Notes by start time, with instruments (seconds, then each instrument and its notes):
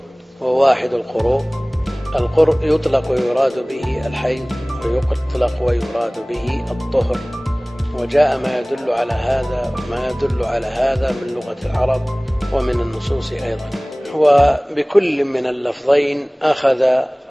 Already playing: tine electric piano G2 F3 A4 B4
0.51 tine electric piano G2 F3 A4
0.56 tine electric piano B4
1.14 tine electric piano A2 A3
1.19 upright bass A1, string section G3 C4 A4 E5, tine electric piano G4, upright piano A5, kick, closed hi-hat
1.23 tine electric piano A#4
1.29 tine electric piano C5
1.39 closed hi-hat
1.52 upright piano C6, closed hi-hat
1.73 upright bass G1, kick, closed hi-hat
1.86 upright piano E6, snare, closed hi-hat
2.05 upright piano D6, closed hi-hat
2.18 upright bass A1, upright piano C6, kick, closed hi-hat
2.38 closed hi-hat
2.51 kick, closed hi-hat
2.71 closed hi-hat
2.84 tine electric piano D5 G5, closed hi-hat
3.04 tine electric piano A4 E5, closed hi-hat
3.17 tine electric piano A4 D5, snare, closed hi-hat
3.36 tine electric piano G4 C5, closed hi-hat
3.50 tine electric piano E4 A4, closed hi-hat
3.70 tine electric piano D4 G4, closed hi-hat
3.79 tine electric piano D3 C4, upright piano A5
3.83 upright bass D2, string section F3 D4 C5, tine electric piano F4, kick, closed hi-hat
3.88 tine electric piano E5
4.03 closed hi-hat
4.16 upright piano C6, closed hi-hat
4.37 upright bass C2, closed hi-hat
4.50 upright piano E6, snare, closed hi-hat
4.69 upright piano D6, closed hi-hat
4.81 upright bass C2, upright piano C6, closed hi-hat
5.02 kick, closed hi-hat
5.15 closed hi-hat
5.35 closed hi-hat
5.48 closed hi-hat
5.68 kick, closed hi-hat
5.80 tine electric piano C5 F5, snare, closed hi-hat
6.01 tine electric piano D5 G5, closed hi-hat
6.14 tine electric piano E5 A5, closed hi-hat
6.34 upright bass A1, tine electric piano G5 C6, closed hi-hat
6.43 tine electric piano F3 A#3, closed hi-hat
6.47 upright bass A#1, string section A#3 D4 A4, tine electric piano A4, upright piano A5, kick
6.52 tine electric piano C5
6.59 tine electric piano D5
6.67 closed hi-hat
6.80 upright piano C6, closed hi-hat
7.01 upright bass A1, kick, closed hi-hat
7.13 upright piano E6, snare, closed hi-hat
7.33 upright piano D6, closed hi-hat
7.46 upright bass A#1, upright piano C6, kick, closed hi-hat
7.66 closed hi-hat
7.79 kick, closed hi-hat
7.98 closed hi-hat
8.12 closed hi-hat
8.32 tine electric piano C5 F5, closed hi-hat
8.44 tine electric piano D5 G5, snare, closed hi-hat
8.65 tine electric piano E5 A5, closed hi-hat
8.76 tine electric piano F5 A#5, closed hi-hat
8.97 tine electric piano A5 D6, closed hi-hat
9.06 tine electric piano G2 F3
9.10 upright bass G1, string section G3 B3 F4, tine electric piano A4, upright piano A5, kick, closed hi-hat
9.15 tine electric piano B4
9.30 closed hi-hat
9.42 upright piano B5, closed hi-hat
9.64 upright bass F1, closed hi-hat
9.75 upright piano D6, snare, closed hi-hat
9.97 upright piano C6, closed hi-hat
10.10 upright bass F1, upright piano B5, closed hi-hat
10.30 kick, closed hi-hat
10.43 closed hi-hat
10.62 closed hi-hat
10.75 closed hi-hat
10.96 kick, closed hi-hat
11.06 tine electric piano G2 F3 A4, snare, closed hi-hat
11.10 tine electric piano B4
11.29 closed hi-hat
11.42 closed hi-hat
11.61 upright bass G#1, closed hi-hat
11.69 tine electric piano A2 A3
11.74 upright bass A1, string section G3 C4 A4 E5, tine electric piano G4 A#4, upright piano A5, kick, closed hi-hat
11.84 tine electric piano C5
11.94 closed hi-hat
12.07 upright piano C6, closed hi-hat
12.28 upright bass G1, kick, closed hi-hat
12.41 upright piano E6, snare, closed hi-hat
12.60 upright piano D6, closed hi-hat
12.73 upright bass A1, upright piano C6, kick, closed hi-hat
12.93 closed hi-hat
13.06 kick, closed hi-hat
13.26 closed hi-hat
13.39 tine electric piano D5 G5, closed hi-hat
13.59 tine electric piano A4 E5, closed hi-hat
13.72 tine electric piano A4 D5, snare, closed hi-hat
13.91 tine electric piano G4 C5, closed hi-hat
14.05 tine electric piano E4 A4, closed hi-hat
14.25 tine electric piano D4 G4, closed hi-hat
14.33 tine electric piano D3 C4
14.38 upright bass D2, string section F3 D4 C5, tine electric piano F4, upright piano A5, kick, closed hi-hat
14.42 tine electric piano E5